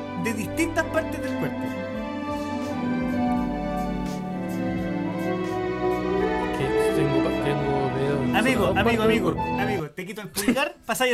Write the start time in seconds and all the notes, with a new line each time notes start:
Already playing: G2 G3 B3 D4 B4 D5 G5
0.22 C4
0.41 D4 B4 D5 G5
0.61 E4
0.80 A3 C4 D4 C5 E5 A5
1.18 C4 C5 E5 A5
1.38 B3
1.55 C4 C5 E5 A5
1.76 G3
1.93 F#2 A3 D4 D5 A5
2.52 B3
2.62 C4
2.71 E2 G3 B3 B4 G5
2.91 G3 C5
3.11 D2 F#3 B3 D4 D5 F#5 A5
3.50 A3 D5 F#5 A5
4.29 A1 C4 E4 C5 E5 F#5
4.87 D4
5.07 E4 C5 E5 F#5
5.26 F#4
5.45 B1 F#3 D#4 F#4 B4 D#5 F#5
6.03 G4
6.23 A4
6.42 B4
6.61 C2 G3 E4 A4 E5 G5
6.91 G4
6.99 E4 E5 G5
7.20 D4
7.38 B1 A3 D#4 F#4 B4 F#5 A5
7.78 E2 G3 D#4 G4 B4 E5 G5
7.87 E2
7.95 E2
8.03 E2
8.11 E2
8.18 E2 B3 E4 B4 E5 G5
8.25 E2
8.33 E2
8.40 E2 G3
8.48 E2
8.56 E2 A3
8.63 E2
8.71 E2
8.78 E2 B3
8.86 E2
8.98 E1 E2 B4
9.20 B4
9.37 E1 E2 B4 A5
9.57 B4 G5
9.77 E2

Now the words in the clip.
de distintas partes del cuerpo. Es que tengo, tengo dedos en Amigo, amigo, amigo, amigo, te quito el pulgar, pasáis